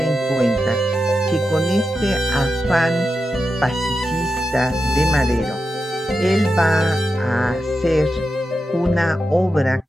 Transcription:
0.00 0.53 C3 medium
0.00 1.93 C4 medium
0.00 0.21 G4 medium
0.00 0.04 C5 medium
0.00 1.97 C5 loud
0.00 0.59 E5 medium
0.04 0.39 C5 soft
0.21 0.56 G4 soft
0.40 0.73 C5 medium
0.55 1.91 G2 medium
0.55 0.91 G4 medium
0.55 0.95 D5 medium
0.75 1.07 C5 soft
0.93 1.24 G4 medium
0.93 1.29 A5 medium
1.09 1.41 C5 soft
1.25 1.60 G4 medium
1.25 1.95 G5 medium
1.42 1.77 C5 medium
1.61 1.95 G4 soft
1.79 1.95 C5 soft
1.95 2.60 B1 medium
1.95 2.28 B3 medium
1.95 4.44 B4 loud
1.95 2.60 G5 loud
2.13 2.45 G4 soft
2.29 2.63 B3 medium
2.46 2.79 G4 medium
2.64 3.29 B2 medium
2.64 2.97 B3 medium
2.64 3.36 E5 medium
2.81 3.14 G4 soft
2.98 3.32 B3 medium
3.16 3.48 G4 medium
3.33 4.67 B1 medium
3.33 3.65 B3 medium
3.33 3.69 D5 medium
3.50 3.83 G4 medium
3.67 4.00 B3 medium
3.67 4.05 B5 loud
3.84 4.19 G4 soft
4.02 4.35 B3 medium
4.02 4.71 A5 loud
4.20 4.52 G4 medium
4.36 4.70 B3 medium
4.53 4.70 G4 medium
4.70 5.36 C2 loud
4.70 5.04 C4 medium
4.70 7.51 A4 loud
4.70 5.37 A5 loud
4.89 5.20 G4 soft
5.05 5.37 C4 medium
5.22 5.56 G4 medium
5.39 6.05 C3 medium
5.39 5.72 C4 medium
5.43 6.12 G5 medium
5.57 5.91 G4 medium
5.74 6.07 C4 medium
5.92 6.26 G4 medium
6.08 7.43 G2 medium
6.08 6.43 C4 medium
6.08 6.47 F5 loud
6.28 6.61 G4 medium
6.44 6.78 C4 medium
6.44 6.82 A5 medium
6.63 6.95 G4 soft
6.80 7.12 C4 medium
6.80 7.17 G5 loud
6.96 7.30 G4 medium
7.13 7.47 C4 medium
7.13 9.58 C5 medium
7.32 7.48 G4 medium
7.47 8.13 C2 medium
7.47 7.82 C4 medium
7.47 9.80 G4 medium
7.67 8.00 G4 soft
7.84 8.16 C4 medium
8.01 8.33 G4 soft
8.16 8.82 C3 medium
8.16 8.50 C4 medium
8.35 8.67 G4 soft
8.51 8.85 C4 soft
8.51 8.67 D5 medium
8.69 9.01 G4 soft
8.69 8.85 D5 medium
8.86 9.80 G2 loud
8.86 9.19 C4 medium
8.86 9.19 E5 medium
9.03 9.36 G4 soft
9.20 9.52 C4 medium
9.20 9.53 G5 medium
9.38 9.71 G4 medium
9.54 9.80 C4 medium
9.54 9.80 G5 medium
9.73 9.80 G4 soft

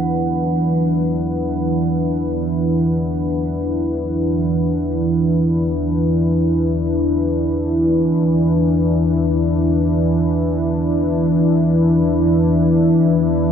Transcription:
0.00 13.52 E2 medium
0.00 13.52 E3 medium
0.00 13.52 F#3 medium
0.00 13.52 D4 medium
0.00 13.52 E4 medium
0.00 13.52 B4 medium
0.00 13.52 F#5 medium

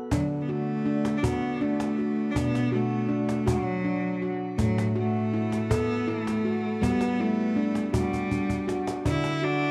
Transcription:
0.00 0.12 A4 medium
0.11 2.32 D3 medium
0.11 0.26 F#3 medium
0.11 0.49 D4 medium
0.11 cajon bass medium
0.41 0.51 B3 medium
0.49 1.19 A3 medium
0.49 0.87 F#4 medium
0.86 1.24 D4 medium
1.05 cajon slap soft
1.17 1.25 D4 medium
1.23 1.64 B3 medium
1.23 1.61 F#4 medium
1.23 cajon bass medium
1.61 2.32 A3 medium
1.61 1.99 D4 medium
1.61 cajon slap soft
1.80 cajon slap soft
1.98 2.36 F#4 medium
1.98 cajon slap soft
2.31 2.38 D4 medium
2.35 4.55 B2 medium
2.35 2.73 B3 medium
2.35 2.73 D4 medium
2.35 cajon bass medium
2.55 cajon slap soft
2.72 3.50 A3 medium
2.72 3.10 F#4 medium
3.09 3.47 D4 medium
3.29 cajon slap soft
3.46 4.31 F#3 medium
3.46 3.84 F#4 medium
3.46 cajon bass medium
3.84 4.22 D4 medium
3.84 cajon slap soft
4.22 4.59 F#4 medium
4.22 cajon slap soft
4.58 6.78 A2 medium
4.58 4.93 F#3 medium
4.58 4.96 A3 medium
4.58 cajon bass medium
4.78 cajon slap soft
4.95 5.73 A3 medium
4.95 5.33 F#4 medium
5.33 5.71 E4 medium
5.52 cajon slap soft
5.71 6.10 B3 medium
5.71 6.08 A4 medium
5.71 cajon bass medium
6.08 6.84 A3 medium
6.08 6.45 E4 medium
6.08 cajon slap soft
6.27 cajon slap soft
6.45 6.82 F#4 medium
6.45 cajon slap soft
6.81 9.01 G3 medium
6.81 7.19 B3 medium
6.81 7.22 B3 medium
6.81 cajon bass soft
7.01 cajon slap soft
7.20 7.95 A3 medium
7.20 7.57 E4 medium
7.56 7.94 D4 medium
7.75 cajon slap soft
7.93 8.78 G3 medium
7.93 8.31 F#4 medium
7.93 cajon bass medium
8.13 cajon bass soft
8.31 8.68 D4 medium
8.31 cajon bass soft
8.50 cajon bass soft
8.68 9.05 F#4 medium
8.68 cajon slap soft
8.87 cajon slap soft
9.05 9.71 D3 medium
9.05 9.43 D4 medium
9.05 9.45 E4 medium
9.05 cajon bass medium
9.24 cajon slap soft
9.43 9.71 D4 loud
9.43 9.71 F#4 medium

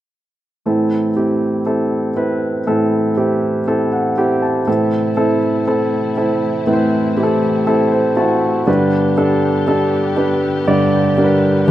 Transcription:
0.66 2.63 A2 medium
0.66 2.62 E3 medium
0.66 1.10 C4 medium
0.66 1.10 E4 medium
0.66 1.10 A4 medium
1.16 1.60 C4 medium
1.16 1.60 E4 medium
1.16 1.60 G4 medium
1.66 2.10 C4 medium
1.66 2.10 E4 medium
1.66 2.10 A4 medium
2.16 2.60 C4 medium
2.16 2.60 E4 medium
2.16 2.61 B4 medium
2.67 4.63 A2 medium
2.67 4.63 E3 medium
2.67 3.11 C4 medium
2.67 3.11 E4 medium
2.67 3.11 A4 medium
3.17 3.61 C4 medium
3.17 3.61 E4 medium
3.17 3.61 G4 medium
3.67 4.11 C4 medium
3.67 4.11 E4 medium
3.67 4.11 A4 medium
3.92 4.15 F#5 medium
4.17 4.61 C4 medium
4.17 4.61 E4 medium
4.17 4.62 G4 medium
4.17 4.41 G5 medium
4.42 4.66 A5 medium
4.66 5.38 A2 medium
4.66 8.64 C3 medium
4.66 8.64 E3 medium
4.66 5.38 E3 medium
4.66 8.64 A3 medium
4.66 5.11 C4 medium
4.66 8.64 E4 medium
4.66 5.11 E4 medium
4.66 5.11 A4 medium
5.17 5.61 C4 medium
5.17 5.61 E4 medium
5.17 5.61 A4 medium
5.67 6.11 C4 medium
5.67 6.11 E4 medium
5.67 6.11 A4 medium
6.17 6.61 C4 medium
6.17 6.61 E4 medium
6.17 6.61 A4 medium
6.67 7.38 A2 medium
6.67 7.38 E3 medium
6.67 7.11 C4 medium
6.67 7.11 E4 medium
6.67 6.73 B4 medium
6.73 7.14 C5 medium
7.17 7.61 C4 medium
7.17 7.61 E4 medium
7.17 7.23 G4 medium
7.23 7.64 A4 medium
7.66 8.11 C4 medium
7.66 8.11 E4 medium
7.66 8.11 A4 medium
7.92 8.15 C5 medium
8.16 8.61 C4 medium
8.16 8.61 E4 medium
8.16 8.61 F#4 medium
8.16 8.64 A5 medium
8.67 9.39 G2 medium
8.67 9.39 D3 medium
8.67 11.70 D3 medium
8.67 11.70 G3 medium
8.67 11.70 B3 medium
8.67 9.11 D4 medium
8.67 9.11 G4 medium
8.67 11.70 G4 medium
8.67 9.12 B4 medium
9.17 9.62 D4 medium
9.17 9.62 G4 medium
9.17 9.62 A4 medium
9.68 10.12 D4 medium
9.68 10.12 G4 medium
9.68 10.12 A4 medium
10.17 10.61 D4 medium
10.17 10.61 G4 medium
10.17 10.62 B4 medium
10.68 11.39 G2 medium
10.68 11.39 D3 medium
10.68 11.12 D4 medium
10.68 11.12 G4 medium
10.68 11.12 D5 medium
11.18 11.62 D4 medium
11.18 11.62 G4 medium
11.18 11.24 A#4 medium
11.24 11.65 B4 medium

